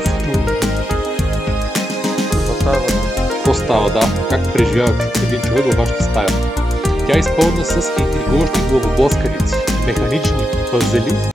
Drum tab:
CC |----------------|x---------------|----------------|----------------|
HH |xxxxxxxxxx-xxxxx|xxxxxxxxxx-xxxxx|xxxxxxxxxx-xxxxx|xxxxxxxxxx-xxxxx|
CP |----x-------x---|----x-------x---|----x-------x---|----x-------x---|
SD |----o-------oooo|----o-------o---|----o-------o---|----o-------o---|
BD |o-o---o-o-o-----|o-o-----o-------|o-o---o-o-o-----|o-o-----o-------|

CC |----------------|
HH |xxxxxxxxxxxxxxxx|
CP |----x-------x---|
SD |----o-------o---|
BD |o-o---o-o-o-----|